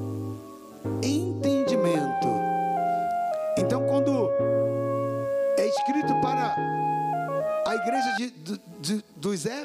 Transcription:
Already playing: G#2 C4 D#4 G4 A#4
0.85 G#2 C4 D#4 G4 A#4
1.41 C#5
1.67 F3 D#4 G4 G#4 C5
1.95 G5
2.21 F3 D#4 G4 G#4 C5
2.77 F5
3.31 D#5
3.58 A#2 C#4 F4 G#4 C#5
4.39 A#2 C#4 F4 G#4 C#5
5.76 G#5
6.03 D#3 C#4 F4 G#4 A#4
6.31 G#5
6.57 D#3 C#4 F4 G#4 A#4
7.13 F5
7.28 C#5
7.40 D#5
7.68 F5
7.95 G5

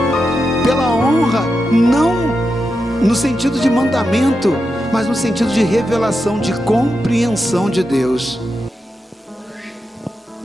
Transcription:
Already playing: F2 F3 A3 C4 C#4 F4 A4 A#4 C5 C#5 A5 A#5 C6 C#6
0.12 F1 F2 D#4 D#5 C6 D#6
0.16 C4
0.36 C3
0.56 F3 A3 F4
0.80 C3
0.99 A#1 A#2 A#3 C#4 F4 A#4 C#5 A#5 C#6
1.22 A#3
1.43 A#3 F4 A#4
1.66 F4
1.85 A#1 A#2 A#3 A#4 C#5 F5 A#5
2.08 A#5
2.28 A#3 F4 C5 F5
2.50 A#4
2.70 A#1 A#2 A#3 C#5
2.92 F3
3.12 A#3 F4
3.36 F3
3.58 F#1 F#2 D#3 F#3 C#4 D#4 A#4 D#5
3.81 F#3
4.04 C#3 A#3 C#4 F#4 C#5
4.26 C3 C4 A#4 C5
4.31 C4
4.50 F1 F2 C#3 F3 A#3 C#4 A#4 C#5 F5
4.54 C#4
4.73 A#3
4.95 A#3 C#4 A#4
5.17 A#4
5.40 F1 F2 C3 A3 C4 D#4 A4 C5
5.44 C4 A4
5.65 A3
5.88 A3 D#4 D#5
6.16 C5
6.38 A#1 A#2 C3 A#3 C4 C#4 F4 A#4 C5 F5
6.66 A#3
6.91 A#3 C#4 F4
7.17 C#5
7.40 A#1 A#2 C#3 A#3 F4 A#4
7.69 F5
7.89 C3 A#3 C#4 C#6
8.16 A#4
8.36 A#1 A#2 F4
8.63 F3

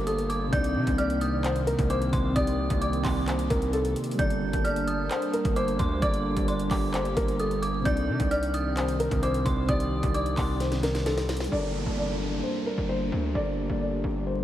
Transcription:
Already playing: G1 G3 A#3 D4 G4 A4 A#4 A5
0.07 A4 D#6, closed hi-hat
0.19 closed hi-hat
0.30 D6, closed hi-hat
0.48 C3 C4
0.53 C2 C3 D#3 C4 D#4 D5 G6, kick, closed hi-hat
0.57 D4
0.64 closed hi-hat
0.75 C3
0.87 C2, kick, closed hi-hat
0.98 D5 F6, closed hi-hat
1.10 closed hi-hat
1.21 D#6, closed hi-hat
1.44 C5, clap, closed hi-hat
1.56 closed hi-hat
1.67 A#4, closed hi-hat
1.79 C2, kick, closed hi-hat
1.90 C5 D6, closed hi-hat
2.02 closed hi-hat
2.13 C2 C6, kick, closed hi-hat
2.31 C3 C4
2.36 C2 D#4 D5 D#6, kick, closed hi-hat
2.40 G4
2.47 closed hi-hat
2.70 C2, kick, closed hi-hat
2.81 D5 D6, closed hi-hat
2.93 closed hi-hat
3.04 C2 C6, kick, clap, open hi-hat
3.27 C5, clap, closed hi-hat
3.39 closed hi-hat
3.50 C2 A#4, kick, closed hi-hat
3.62 closed hi-hat
3.73 A4, closed hi-hat
3.85 closed hi-hat
3.96 closed hi-hat
4.04 closed hi-hat
4.11 G3, closed hi-hat
4.18 G1 G3 A#3 D4 A4 D5 A5 G6, kick, closed hi-hat
4.23 A#4
4.30 closed hi-hat
4.53 G1, kick, closed hi-hat
4.64 D5 F6, closed hi-hat
4.76 closed hi-hat
4.87 D#6, closed hi-hat
5.11 C5, clap, closed hi-hat
5.22 closed hi-hat
5.33 A#4, closed hi-hat
5.45 G1, kick, closed hi-hat
5.56 C5 D6, closed hi-hat
5.68 closed hi-hat
5.79 D2 C6, kick, closed hi-hat
5.98 G3 D4
6.02 G1 G4 A4 D5 D6, kick, closed hi-hat
6.06 A#4
6.14 closed hi-hat
6.37 G1, kick, closed hi-hat
6.48 D5 C6, closed hi-hat
6.59 closed hi-hat
6.71 G1 D6, kick, clap, open hi-hat
6.94 C5, clap, closed hi-hat
7.05 closed hi-hat
7.17 G1 A#4, kick, closed hi-hat
7.28 closed hi-hat
7.39 A4 D#6, closed hi-hat
7.51 closed hi-hat
7.62 D6, closed hi-hat
7.81 C3 C4
7.85 C2 C3 D#3 C4 D#4 D5 G6, kick, closed hi-hat
7.90 D4
7.97 closed hi-hat
8.08 C3
8.20 C2, kick, closed hi-hat
8.31 D5 F6, closed hi-hat
8.43 closed hi-hat
8.54 D#6, closed hi-hat
8.77 C5, clap, closed hi-hat
8.88 closed hi-hat
9.00 A#4, closed hi-hat
9.11 C2, kick, closed hi-hat
9.23 C5 D6, closed hi-hat
9.34 closed hi-hat
9.46 C2 C6, kick, closed hi-hat
9.64 C3 C4
9.69 C2 D#4 D5 D#6, kick, closed hi-hat
9.73 G4
9.80 closed hi-hat
10.03 C2, kick, closed hi-hat
10.14 D5 D6, closed hi-hat
10.26 closed hi-hat
10.37 C2 C6, kick, clap, open hi-hat
10.60 C5, snare, closed hi-hat
10.72 snare, closed hi-hat
10.83 A#4, snare, closed hi-hat
10.95 snare, closed hi-hat
11.06 A4, snare, closed hi-hat
11.18 snare, closed hi-hat
11.29 snare, closed hi-hat
11.37 snare, closed hi-hat
11.44 G3, closed hi-hat
11.51 G1 G3 A#3 D4 A4 D5 A5, downlifter
11.57 A#4
11.86 G1
11.98 D5
12.43 C5
12.66 A#4
12.78 G1
12.89 C5
13.12 D2
13.31 G3 D4 D5
13.35 G1 G4 A4
13.40 A#4
13.69 G1
13.81 D5
14.04 G1
14.27 C5

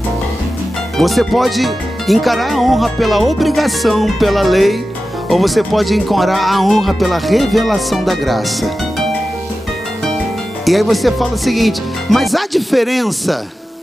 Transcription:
Already playing: A#1
0.04 D3 G#3 C4 A#4 D5 F5 A#5, high bongo, high conga, long guiro, maracas
0.21 D2, high bongo, claves, maracas
0.39 D#2, low bongo, low conga, short guiro, maracas
0.57 low bongo, low conga, short guiro, maracas
0.74 F5, high bongo, high conga, claves, maracas
0.93 G3 G4 A#4 G5, high conga
1.09 F5, high bongo, high conga, maracas
1.27 G2 G3 G4 A#4, high bongo, claves, maracas
1.45 D#5, high bongo, high conga, maracas
1.62 D#3 D#4 C#5 D#5, high bongo, high conga
1.80 D#2 G3 G4 A#4, high bongo, low bongo, high conga, claves, maracas
1.97 F5, high bongo, high conga, maracas
2.15 D#3 D#4 D#5, high bongo, high conga, maracas
2.32 G3 G4 A#4 D#5, high conga, maracas
2.50 high bongo, high conga, claves, maracas
2.67 A#1 D#3 D#4 D#5, high bongo, high conga, maracas
2.85 C#5, high bongo, high conga, maracas
3.02 G3 G4 A#4 C5, high bongo, high conga, claves
3.20 D#2 G3 G4 A#4, high bongo, low bongo, high conga, maracas
3.37 D#3 D#4 D#5, high bongo, high conga, maracas
3.54 A#4, high bongo, high conga, claves, maracas
3.72 G3 G4 A#4 C#5, high conga, maracas
3.90 high bongo, high conga, maracas
4.07 A#1 G3 G4 A#4 C5, high bongo, claves, maracas
4.24 A#4, high bongo, high conga, maracas
4.42 D#3 D#4 C#5 D#5, high bongo, high conga, maracas
4.59 A#1 G3 G4 A#4, high bongo, low bongo, high conga, claves, maracas
4.78 high bongo, maracas
4.95 C#3 C#4 C#5, high bongo, high conga, maracas
5.13 F3 F4 G#4, high conga
5.30 high bongo, high conga, claves, maracas
5.46 D#2 D#3 D#4 D#5, high bongo, high conga, maracas
5.65 high bongo, low conga, maracas
5.82 G3 G4 A#4, high bongo, claves, maracas
5.99 G#1 G3 G4 A#4, high bongo, low bongo, low conga, maracas
6.17 D#3 D#4 D#5, high bongo, low conga, maracas
6.34 D#5, high bongo, high conga, claves, maracas
6.52 F#3 F#4 G#4 C#5, high conga, maracas
6.69 C5, high bongo, high conga, maracas
6.86 D#2 F#3 F#4 G#4, high bongo, claves, maracas
7.04 D#5, high bongo, high conga, maracas
7.22 D#3 D#4 D#5, high bongo, high conga
7.39 A1 F#3 F#4 G#4 F5, high bongo, low bongo, high conga, claves, maracas
7.57 D#5, high bongo, high conga, maracas
7.74 C3 C4 C5, high bongo, high conga, maracas
7.92 D#3 D#4 F#4 D5, maracas
8.10 D#5, high bongo, high conga, claves, maracas
8.26 A2 C3 C4 C5, high bongo, high conga, maracas
8.44 F5, high bongo, high conga, maracas
8.62 F2 D#3 D#4 F#4, high bongo, high conga, claves, maracas
8.78 D#2 D#3 D#4 F#4 F#5, high bongo, low bongo, high conga, maracas
8.97 D#3 D#4 D#5 G5, high bongo, high conga, maracas
9.14 high bongo, high conga, long guiro, claves, maracas
9.32 G3 G4 A#4, high conga
9.49 high bongo, high conga, short guiro, maracas
9.67 G2 G3 G4 A#4 D#5, high bongo, short guiro, claves, maracas
9.84 F5, high bongo, high conga, long guiro, maracas
10.02 D#3 D#4 D#5 G5, high bongo, high conga, maracas
10.19 G2 G3 G4 A#4, high bongo, low bongo, high conga, short guiro, claves, maracas
10.37 F5, high bongo, high conga, short guiro, maracas
10.54 D3 D4 D5, high bongo, high conga, long guiro, maracas
10.72 F3 F4 G4, high conga
10.89 high bongo, high conga, short guiro, claves, maracas
11.06 C2 C3 C4 C5, high bongo, high conga, short guiro, maracas
11.24 high bongo, high conga, long guiro, maracas
11.41 E2 E3 E4 G4, high bongo, high conga, claves
11.58 F2 E3 E4 G4, high bongo, low bongo, high conga, short guiro, maracas
11.76 C3 C4 C5, high bongo, high conga, short guiro, maracas
11.94 F5, high bongo, high conga, long guiro, claves, maracas
12.11 D#3 D#4 F4 G5, high conga, maracas

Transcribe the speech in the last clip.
Você pode encarar a honra pela obrigação, pela lei, ou você pode encarar a honra pela revelação da graça. E aí você fala o seguinte: mas há diferença,